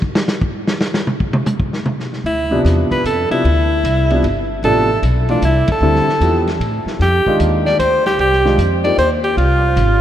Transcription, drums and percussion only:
0.02 kick
0.15 snare
0.28 snare, hi-hat pedal
0.41 kick
0.67 snare
0.81 snare
0.94 snare
1.07 mid tom
1.20 kick
1.33 mid tom
1.46 hi-hat pedal, mid tom
1.60 kick
1.73 snare
1.86 mid tom
2.00 snare
2.13 snare
2.26 ride
2.66 snare, hi-hat pedal, ride
2.91 kick, ride
3.05 hi-hat pedal, ride
3.31 ride
3.45 ride
3.85 hi-hat pedal, ride
4.10 ride
4.24 ride
4.64 ride
5.03 hi-hat pedal, ride
5.29 ride
5.42 hi-hat pedal, ride
5.68 kick, ride
5.95 snare
6.09 snare
6.21 hi-hat pedal, ride
6.47 snare, ride
6.61 ride
6.87 snare
7.01 snare, ride
7.26 kick
7.40 hi-hat pedal, ride
7.66 snare
7.80 hi-hat pedal, ride
8.06 snare, ride
8.19 ride
8.33 snare
8.46 snare
8.59 hi-hat pedal, ride
8.85 ride
8.98 hi-hat pedal, ride
9.24 ride
9.38 ride
9.77 hi-hat pedal, ride

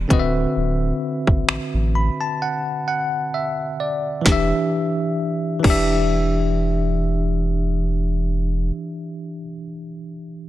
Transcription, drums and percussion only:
0.10 kick, closed hi-hat
1.27 kick
1.49 finger snap
4.26 kick, snare
5.64 kick, crash

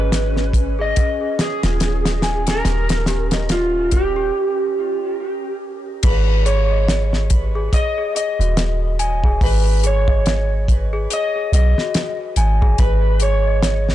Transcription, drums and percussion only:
0.12 snare, closed hi-hat
0.36 snare
0.53 kick, closed hi-hat
0.96 kick, closed hi-hat
1.39 snare, closed hi-hat
1.63 snare, closed hi-hat
1.80 snare, closed hi-hat
2.05 snare, closed hi-hat
2.22 snare, closed hi-hat
2.47 snare, closed hi-hat
2.65 snare, closed hi-hat
2.89 snare, closed hi-hat
3.06 snare, closed hi-hat
3.31 snare, closed hi-hat
3.49 snare, closed hi-hat
3.91 kick, closed hi-hat
6.03 kick, closed hi-hat, crash
6.46 closed hi-hat
6.88 snare, closed hi-hat
7.13 snare
7.30 kick, closed hi-hat
7.73 kick, closed hi-hat
8.16 closed hi-hat
8.41 closed hi-hat
8.57 snare, closed hi-hat
8.99 closed hi-hat
9.24 kick
9.41 kick, open hi-hat
9.83 closed hi-hat
10.08 kick
10.26 snare, closed hi-hat
10.68 kick, closed hi-hat
11.10 closed hi-hat
11.53 closed hi-hat
11.78 snare
11.94 snare, closed hi-hat
12.36 closed hi-hat
12.62 kick
12.78 kick, closed hi-hat
13.20 closed hi-hat
13.63 snare, closed hi-hat
13.89 snare

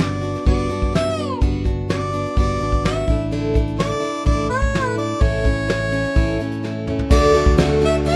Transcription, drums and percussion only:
0.00 snare
0.23 closed hi-hat
0.35 snare, closed hi-hat
0.46 kick, closed hi-hat
0.71 closed hi-hat
0.82 kick
0.94 snare, closed hi-hat
1.18 closed hi-hat
1.42 kick, closed hi-hat
1.65 kick, closed hi-hat
1.89 snare, closed hi-hat
2.13 closed hi-hat
2.26 closed hi-hat
2.37 kick, closed hi-hat
2.61 closed hi-hat
2.72 kick, closed hi-hat
2.84 snare, closed hi-hat
3.08 kick, closed hi-hat
3.32 closed hi-hat
3.55 kick, closed hi-hat
3.67 closed hi-hat
3.79 snare, closed hi-hat
4.03 closed hi-hat
4.15 closed hi-hat
4.27 kick, closed hi-hat
4.51 closed hi-hat
4.62 kick
4.74 snare, closed hi-hat
4.98 closed hi-hat
5.21 kick, closed hi-hat
5.45 kick, closed hi-hat
5.69 snare, closed hi-hat
5.93 closed hi-hat
6.05 closed hi-hat
6.16 kick, closed hi-hat
6.40 closed hi-hat
6.52 closed hi-hat
6.64 snare
6.87 mid tom
6.99 floor tom
7.11 kick, crash
7.34 ride
7.46 kick
7.58 snare, ride
7.81 ride
8.05 ride

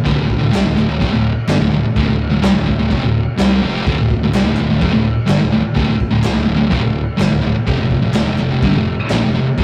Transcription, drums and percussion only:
0.06 kick, crash
0.30 kick
0.54 snare, clap, crash
0.78 clap
1.01 kick, crash
1.48 snare, clap, crash
1.96 kick, crash
2.43 snare, clap, crash
2.68 kick
2.91 kick, crash
3.39 snare, clap, crash
3.87 kick, crash
4.10 kick
4.34 snare, clap, crash
4.57 clap
4.81 kick, crash
5.28 snare, clap, crash
5.76 kick, crash
6.00 kick
6.24 snare, clap, crash
6.71 kick, crash
7.20 snare, clap, crash
7.67 kick, crash
7.91 kick
8.14 snare, clap, crash
8.38 clap
8.62 kick, crash
9.09 snare, clap, crash
9.58 kick, crash

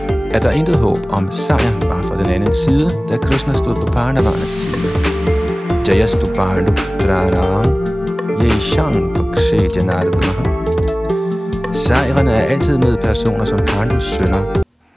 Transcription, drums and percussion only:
0.09 kick
0.30 closed hi-hat
0.38 closed hi-hat
0.42 kick, closed hi-hat
0.52 closed hi-hat
0.74 kick, closed hi-hat
0.96 closed hi-hat
1.17 closed hi-hat
1.50 kick
1.59 snare, clap, closed hi-hat
1.81 kick, closed hi-hat
2.03 closed hi-hat
2.25 kick
2.46 kick, closed hi-hat
2.68 kick, closed hi-hat, open hi-hat
2.79 closed hi-hat
2.89 closed hi-hat
3.22 kick
3.32 snare, clap, closed hi-hat
3.54 kick
3.76 closed hi-hat
3.81 closed hi-hat
3.87 kick, closed hi-hat
3.92 closed hi-hat
3.97 closed hi-hat
4.19 kick, closed hi-hat
4.41 closed hi-hat
4.62 closed hi-hat
4.74 cross-stick
4.95 kick
5.05 snare, clap, closed hi-hat
5.26 kick, closed hi-hat
5.48 closed hi-hat
5.70 kick
5.92 kick, closed hi-hat
6.13 kick, closed hi-hat, open hi-hat
6.25 closed hi-hat
6.35 closed hi-hat
6.68 kick
6.77 snare, clap, closed hi-hat
6.99 kick
7.21 closed hi-hat
7.28 closed hi-hat
7.32 kick, closed hi-hat
7.42 closed hi-hat
7.64 kick, closed hi-hat
7.86 closed hi-hat
8.07 closed hi-hat
8.19 cross-stick
8.40 kick
8.50 snare, clap, closed hi-hat
8.72 kick, closed hi-hat
8.93 closed hi-hat
9.15 kick
9.37 kick, closed hi-hat
9.58 kick, closed hi-hat, open hi-hat
9.70 closed hi-hat
9.80 closed hi-hat
9.91 cross-stick
10.02 cross-stick
10.13 kick
10.23 snare, clap, closed hi-hat
10.45 kick
10.66 closed hi-hat
10.72 closed hi-hat
10.78 kick, closed hi-hat
10.83 closed hi-hat
10.88 closed hi-hat
11.09 closed hi-hat
11.32 closed hi-hat
11.53 closed hi-hat
11.64 cross-stick
11.86 kick
11.95 snare, clap, closed hi-hat
12.17 kick, closed hi-hat
12.39 closed hi-hat
12.61 kick
12.82 kick, closed hi-hat
13.04 kick, closed hi-hat, open hi-hat
13.15 closed hi-hat
13.25 closed hi-hat
13.58 kick
13.68 snare, clap, closed hi-hat
13.90 kick
14.12 closed hi-hat
14.19 closed hi-hat
14.23 kick, closed hi-hat
14.33 closed hi-hat
14.55 kick, closed hi-hat

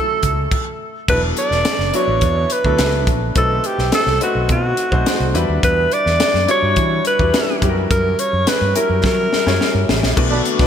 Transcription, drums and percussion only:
0.23 kick, closed hi-hat
0.51 kick, crash
1.08 kick, crash
1.37 closed hi-hat
1.51 snare
1.65 snare, closed hi-hat
1.80 snare
1.94 closed hi-hat
2.21 kick, closed hi-hat
2.50 closed hi-hat
2.65 kick
2.79 snare, closed hi-hat
3.07 kick, closed hi-hat
3.35 kick, closed hi-hat
3.64 closed hi-hat
3.79 snare
3.92 snare, closed hi-hat
4.07 snare
4.21 closed hi-hat
4.49 kick, closed hi-hat
4.77 closed hi-hat
4.92 kick
5.06 snare, closed hi-hat
5.35 closed hi-hat
5.63 kick, closed hi-hat
5.92 closed hi-hat
6.06 snare
6.20 snare, closed hi-hat
6.35 snare
6.49 closed hi-hat
6.76 kick, closed hi-hat
7.05 closed hi-hat
7.19 kick
7.34 snare, closed hi-hat
7.62 kick, closed hi-hat
7.91 kick, closed hi-hat
8.19 closed hi-hat
8.47 snare, closed hi-hat
8.76 closed hi-hat
9.04 kick, snare
9.33 snare
9.47 snare
9.61 snare
9.89 snare
10.03 snare
10.17 kick, crash
10.45 closed hi-hat
10.59 kick, snare

